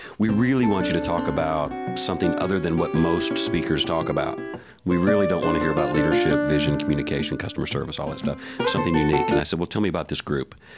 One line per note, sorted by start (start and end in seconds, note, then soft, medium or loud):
0.28 0.78 D3 medium
0.28 1.16 C4 medium
0.63 1.70 A4 soft
0.80 1.30 F#3 medium
0.80 2.22 D4 soft
1.18 2.39 C4 soft
1.36 1.85 A2 medium
1.71 2.41 F#4 soft
1.87 2.37 F#3 medium
2.23 2.38 D4 soft
2.40 2.90 A2 medium
2.40 3.29 C#4 medium
2.77 3.83 G4 medium
2.94 3.43 E3 medium
2.94 4.37 E4 medium
3.30 4.51 C#4 soft
3.46 3.96 A2 medium
3.84 4.52 G4 soft
4.01 4.50 E3 medium
4.38 4.52 E4 soft
4.54 5.03 F#2 medium
4.90 5.06 C5 soft
5.07 5.56 A3 medium
5.07 5.42 D5 medium
5.42 5.97 D4 soft
5.42 6.12 C5 medium
5.60 6.09 F#2 medium
5.60 5.76 A4 medium
5.77 5.94 F4 medium
5.94 6.30 D4 soft
5.94 6.11 A4 medium
6.12 6.48 A3 medium
6.12 6.29 F4 medium
6.31 7.89 D4 medium
6.49 7.19 A3 soft
6.66 7.15 D3 medium
7.19 7.68 A3 medium
7.71 8.20 A2 medium
8.07 8.78 C4 soft
8.23 8.73 A3 medium
8.59 8.68 A4 medium
8.59 8.77 C5 medium
8.75 9.25 D3 medium
8.75 8.83 A4 medium
8.75 8.94 C5 medium
8.94 9.06 F#4 medium
8.94 9.12 A4 medium
9.12 9.31 C4 soft
9.12 9.21 F#4 medium
9.12 9.39 A4 medium
9.28 9.39 A3 medium
9.28 9.39 D4 medium
9.28 9.39 F4 medium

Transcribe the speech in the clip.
we really want you to talk about something other than what most speakers talk about." we really don't want to hear about leadership, vision, communication, customer service, all that stuff. Something unique. And I said, well, tell me about this group.